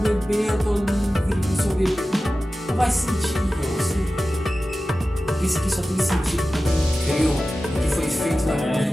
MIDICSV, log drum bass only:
0, 0, Header, 1, 2, 480
1, 0, Start_track
1, 0, Key_signature, 2, "minor"
1, 0, Tempo, 550459
1, 46, Time_signature, 4, 2, 24, 8
1, 7707, End_track
2, 0, Start_track
2, 0, Title_t, "Log drum bass"
2, 0, Program_c, 0, 39
2, 423, Note_on_c, 0, 35, 97
2, 722, Note_off_c, 0, 35, 0
2, 764, Note_on_c, 0, 33, 96
2, 974, Note_off_c, 0, 33, 0
2, 1006, Note_on_c, 0, 38, 95
2, 1337, Note_off_c, 0, 38, 0
2, 1384, Note_on_c, 0, 35, 94
2, 1473, Note_off_c, 0, 35, 0
2, 2345, Note_on_c, 0, 40, 109
2, 2643, Note_off_c, 0, 40, 0
2, 2685, Note_on_c, 0, 38, 93
2, 2895, Note_off_c, 0, 38, 0
2, 2926, Note_on_c, 0, 38, 92
2, 3257, Note_off_c, 0, 38, 0
2, 3305, Note_on_c, 0, 40, 92
2, 3603, Note_off_c, 0, 40, 0
2, 3646, Note_on_c, 0, 38, 89
2, 3856, Note_off_c, 0, 38, 0
2, 4264, Note_on_c, 0, 40, 102
2, 4562, Note_off_c, 0, 40, 0
2, 4605, Note_on_c, 0, 38, 101
2, 4815, Note_off_c, 0, 38, 0
2, 4846, Note_on_c, 0, 42, 92
2, 5177, Note_off_c, 0, 42, 0
2, 5225, Note_on_c, 0, 40, 92
2, 5313, Note_off_c, 0, 40, 0
2, 7707, End_track
0, 0, End_of_file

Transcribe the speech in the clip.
beber, eu estou livre, se eu beber. Não, não faz sentido para você. Porque isso aqui só tem sentido para quem creu no que foi feito na cruz